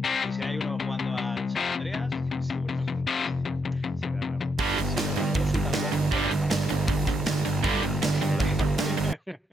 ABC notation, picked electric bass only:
X:1
M:4/4
L:1/8
Q:1/4=157
K:Fmix
V:1 name="Picked electric bass" clef=bass
z8 | z8 | z8 | G,,, G,,, G,,, G,, G,,, G,,, G,, G,,, |
G,,, G,,, G,,, G,,, G,,, G,,, G,,, G,,, | G,,, G,,, G,,, G,, G,,, G,,, G,, G,,, |]